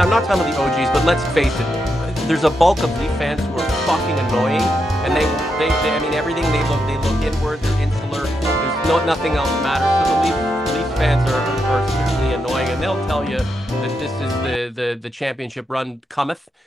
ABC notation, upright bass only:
X:1
M:4/4
L:1/8
Q:"Swing" 1/4=198
K:C
V:1 name="Upright bass" clef=bass
F,,2 E,,2 _E,,2 _B,,,2 | C,, z A,,,2 _B,,,2 D,, z | C,,2 (3_B,,, G,,, E,,, D,,2 E,,2 | F,,2 G,,2 A,,2 F,,2 |
(3^F,, ^D,, C,, =D,, z ^D,,2 =D,, z | C,, z _B,,,2 G,,,2 F,,,2 | E,,, z G,,,2 A,,,2 ^C,,2 | D,,2 F,,2 E,,2 D,,2 |
F,,2 E,,2 D,,2 C,,2 | B,,,2 A,,,2 G,,,2 B,,,2 | C,, z E,,2 G,,2 D,,2 | [K:Cmix] G,,2 B,,2 G,,2 E,,2 |]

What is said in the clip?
I'm not talking about the OGs, but let's face it, there's a bulk of Leaf fans who are fucking annoying, and yeah. they will they, they I mean everything they look they look inward, they're insular. There's no nothing else matters. So the Leafs Leafs fans are, are, are certainly annoying, and they'll tell you that this is the the the championship run cometh,